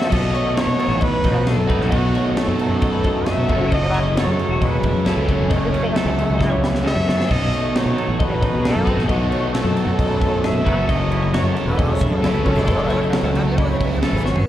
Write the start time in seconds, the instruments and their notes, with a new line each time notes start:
Already playing: clean electric guitar F#2 A3, trumpet E5
0.00 clean electric guitar F#4, snare
0.10 fingered electric bass B1, overdriven electric guitar B2 F#3 A3, clean electric guitar B2 A4 D#5, trumpet D#5, kick, crash
0.14 overdriven electric guitar D#4
0.34 clean electric guitar A3 C#5, crash
0.44 clean electric guitar D#5
0.56 clean electric guitar D#4 C#5, trumpet C#5, snare, crash
0.66 fingered electric bass B2, clean electric guitar A4
0.79 clean electric guitar F#3 A4, crash
0.88 fingered electric bass A1, clean electric guitar F#4
1.00 trumpet B4, clean electric guitar D#5, kick, crash
1.12 clean electric guitar B4
1.24 fingered electric bass A1, clean electric guitar F#2 D#4 D#5, kick, crash
1.32 fingered electric bass B2
1.47 clean electric guitar G#4, trumpet A4, snare, crash
1.56 fingered electric bass F#2, clean electric guitar A4
1.68 overdriven electric guitar B2 F#3 A3 D#4, clean electric guitar D#4 B4, kick, crash
1.79 fingered electric bass B1, clean electric guitar F#4, snare
1.90 fingered electric bass B1, overdriven electric guitar B2 F#3 A3 D#4, clean electric guitar B2 A3 D#5, trumpet F#4, kick, crash
2.14 clean electric guitar A3 C#5, crash
2.25 clean electric guitar D#5
2.37 clean electric guitar A3 C#5, trumpet A4, snare, crash
2.47 fingered electric bass F#2, clean electric guitar A4
2.59 clean electric guitar F#3 A3, crash
2.69 fingered electric bass F#2, clean electric guitar F#4
2.82 clean electric guitar D#5, kick, crash
2.93 clean electric guitar B4
3.04 clean electric guitar F#2 A3 D#5, kick, crash
3.26 clean electric guitar G#4, trumpet E5, snare, crash
3.38 fingered electric bass B2, clean electric guitar A4
3.48 fingered electric bass F#1, overdriven electric guitar F#2 C#3 F#3 A3 C#4, clean electric guitar F#2 F#3 B4, kick, crash
3.52 clean electric guitar A3 E4 A4
3.61 clean electric guitar F#4
3.72 clean electric guitar A3 D#5, trumpet D#5, kick, crash
3.94 clean electric guitar E4 C#5, crash
4.05 clean electric guitar D#5
4.17 clean electric guitar F#3 A4 C#5, trumpet C#5, snare, crash
4.27 fingered electric bass F#2, clean electric guitar A4
4.39 crash
4.49 fingered electric bass E1, clean electric guitar F#4
4.61 clean electric guitar C#3 E4 D#5, trumpet B4, kick, crash
4.74 clean electric guitar C#5
4.83 fingered electric bass E1, clean electric guitar E5, kick, crash
4.94 fingered electric bass F#2
5.04 overdriven electric guitar F#2 C#3 F#3 A3, clean electric guitar E4 A4, trumpet A4, snare, crash
5.09 overdriven electric guitar C#4
5.17 fingered electric bass C#2, clean electric guitar B4
5.26 overdriven electric guitar F#2 C#3 F#3 A3 C#4, clean electric guitar F#2 C#5, kick, crash
5.30 clean electric guitar E4
5.38 fingered electric bass F#1, clean electric guitar G#4
5.50 fingered electric bass F#1, clean electric guitar A3 D#5, trumpet C#5, kick, crash
5.73 clean electric guitar C#4 C#5, crash
5.84 clean electric guitar E4 D#5
5.95 clean electric guitar F#3 A4 C#5, trumpet E5, snare, crash
6.05 fingered electric bass C#2, clean electric guitar A4
6.19 crash
6.27 fingered electric bass C#2, clean electric guitar F#4
6.39 clean electric guitar C#3 E4 D#5, kick, snare
6.50 clean electric guitar C#5
6.61 clean electric guitar E5, snare
6.75 snare
6.82 overdriven electric guitar F#2 C#3 F#3 A3 C#4, clean electric guitar A4
6.87 trumpet E5, snare
6.95 fingered electric bass F#2, clean electric guitar B4
7.06 clean electric guitar F#2 A4 C#5, snare
7.17 clean electric guitar G#4, snare
7.28 fingered electric bass B1, overdriven electric guitar B2 F#3 A3 D#4, clean electric guitar B2 A4 D#5, trumpet D#5, kick, crash
7.51 clean electric guitar C#5, crash
7.55 clean electric guitar A3
7.63 clean electric guitar D#5
7.73 clean electric guitar D#4 C#5, snare, crash
7.77 trumpet C#5
7.86 fingered electric bass B2, clean electric guitar A4
7.98 clean electric guitar F#3 A4, crash
8.08 fingered electric bass A1, clean electric guitar F#4
8.19 trumpet B4, clean electric guitar D#5, kick, crash
8.30 clean electric guitar B4
8.41 fingered electric bass A1, clean electric guitar F#2 D#4 D#5, kick, crash
8.52 fingered electric bass B2
8.62 clean electric guitar G#4, snare, crash
8.68 trumpet A4
8.75 fingered electric bass F#2, clean electric guitar A4
8.85 overdriven electric guitar F#3 A3 D#4, clean electric guitar D#4 B4, kick, crash
8.89 overdriven electric guitar B2
8.96 fingered electric bass B1, clean electric guitar F#4, snare
9.07 fingered electric bass B1, overdriven electric guitar B2 F#3 A3, clean electric guitar B2 A3 D#5, trumpet F#4, kick, crash
9.12 overdriven electric guitar D#4
9.30 clean electric guitar A3 C#5, crash
9.42 clean electric guitar D#5
9.53 clean electric guitar A3 C#5, trumpet A4, snare, crash
9.63 fingered electric bass F#2, clean electric guitar A4
9.75 clean electric guitar F#3 A3, crash
9.87 fingered electric bass F#2, clean electric guitar F#4
9.99 clean electric guitar D#5, kick, crash
10.10 clean electric guitar B4
10.20 clean electric guitar F#2 A3 D#5, kick, crash
10.44 clean electric guitar G#4, trumpet E5, snare, crash
10.53 fingered electric bass B2, clean electric guitar A4
10.64 fingered electric bass F#1, overdriven electric guitar F#2 C#3 F#3 A3 C#4, clean electric guitar F#2 F#3 A3 E4 B4, kick, crash
10.68 clean electric guitar A4
10.78 clean electric guitar F#4
10.89 clean electric guitar A3 D#5, trumpet D#5, kick, crash
11.10 clean electric guitar E4 C#5, crash
11.22 clean electric guitar D#5
11.33 clean electric guitar F#3 F#4 C#5, trumpet C#5, snare, crash
11.43 fingered electric bass F#2, clean electric guitar A4
11.56 crash
11.65 fingered electric bass E1, clean electric guitar F#4, trumpet B4
11.77 clean electric guitar C#3 E4 D#5, trumpet A4, kick, crash
11.90 clean electric guitar C#5
12.01 fingered electric bass E1, clean electric guitar E5, kick, crash
12.10 fingered electric bass F#2
12.22 overdriven electric guitar F#2 C#3 F#3 A3, clean electric guitar E4 A4, snare, crash
12.26 overdriven electric guitar C#4
12.33 fingered electric bass C#2, clean electric guitar B4
12.44 overdriven electric guitar F#2 C#3 F#3 A3 C#4, clean electric guitar F#2 C#4 C#5, kick, crash
12.54 fingered electric bass F#1, clean electric guitar E4 G#4, snare
12.66 fingered electric bass F#1, clean electric guitar A3 D#5, kick, crash
12.89 clean electric guitar E4 C#5, crash
13.02 clean electric guitar D#5
13.12 clean electric guitar F#3 E4 C#5, snare, crash
13.23 fingered electric bass C#2, clean electric guitar A4
13.35 crash
13.44 fingered electric bass C#2, clean electric guitar F#4
13.58 clean electric guitar C#3 E4 D#5, kick, crash
13.70 clean electric guitar C#5
13.80 clean electric guitar E5, kick, crash
14.02 overdriven electric guitar F#2 C#3 F#3 A3, clean electric guitar A4, snare, crash
14.06 overdriven electric guitar C#4
14.13 fingered electric bass G#1, clean electric guitar B4
14.25 clean electric guitar F#2 A4 C#5, snare
14.35 clean electric guitar G#4, floor tom